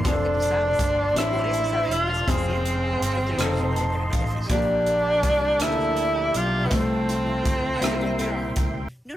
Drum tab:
HH |xxxxxx|xxxxxx|xxxxxx|xxxxxx|
SD |---r--|---r--|---r--|---r--|
BD |o-o---|o----o|o-o---|o-o--o|